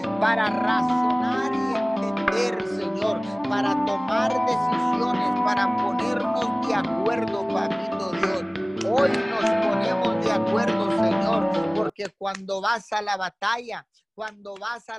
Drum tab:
CC |--------------|--------------|--------------|x-------------|
HH |xxxxxxxxxxxxxx|xxxxxxxxxxxxxx|xxxxxxxxxxxxxx|-xxxxxxxxxxxxx|
SD |--------r-r---|--------o-o--o|------o-o-o---|-------oooo---|
BD |o-o--o------o-|o-o--o------o-|o-o-ooo----oo-|o----oo-------|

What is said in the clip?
para razonar y entender, Señor, para tomar decisiones, para ponernos de acuerdo, papito Dios. Hoy nos ponemos de acuerdo, Señor, porque cuando vas a la batalla, cuando vas a